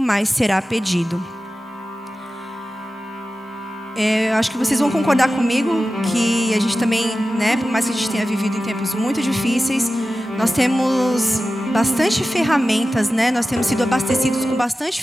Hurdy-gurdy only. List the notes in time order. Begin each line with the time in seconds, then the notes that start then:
0.47 C3 G3
4.83 C3 G3
9.20 C3 G3
13.56 C3 G3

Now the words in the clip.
mais será pedido. É, acho que vocês vão concordar comigo que a gente também, né, por mais que a gente tenha vivido em tempos muito difíceis, nós temos bastante ferramentas, né? Nós temos sido abastecidos com bastante